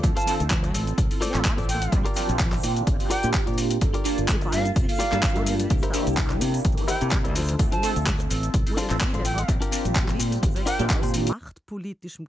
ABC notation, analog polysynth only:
X:1
M:4/4
L:1/16
Q:"Swing 16ths" 1/4=127
K:Dm
V:1 name="Analog polysynth"
[CEFA] z [CFA]6- [CFA] [CEFA] z [CFAe]4- [CFAe] | [CDFG] z [CDFG]6- [CDFG] [CDFG] z [CDFG]4- [CDFG] | [B,DFA] z [B,DFa]6- [B,DFa] [B,DFA] z [B,DFa]4- [B,DFa] | [B,DEG] z [B,DEG]6- [B,DEG] [B,DEG] z [B,DEG]3 z2 |
[CEFA] z [CFAe]6- [CFAe] [CEFA] z [CFAe]4- [CFAe] | [CDFG] z [CDFG]6- [CDFG] [CDFG] z [CDFG]4- [CDFG] |]